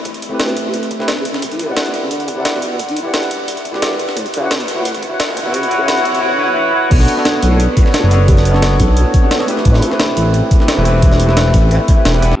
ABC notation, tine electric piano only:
X:1
M:4/4
L:1/16
Q:"Swing 16ths" 1/4=175
K:Bm
V:1 name="Tine electric piano"
z3 [A,=CEGB]8 [A,CEGB] z4 | z3 [EGBdf]4- [EGBdf] z3 [EGBdf]4- [EGBdf] | z3 [EGBdf]4- [EGBdf] z3 [EGBdf]4- [EGBdf] | z3 [EFBcf] z3 [EFBcf] z3 [EFBcf] z3 [EFBcf] |
[EFBcf]2 [EFBcf]2 [EFBcf]2 [EFBcf]2 [EFBcf]2 [EFBcf]2 [EFBcf]2 [EFBcf]2 | [B,DFAc]3 [B,DFAc]8 [B,DFAc]2 [B,DFAc] [B,DFAc]2- | [B,DFAc]3 [B,DFAc]8 [B,DFAc]2 [B,DFAc] [A,=CEGB]2- | [A,=CEGB]3 [A,CEGB]8 [A,CEGB]2 [A,CEGB] [A,CEGB]2- |
[A,=CEGB]3 [A,CEGB]8 [A,CEGB]2 [A,CEGB] [EGBdf]2 |]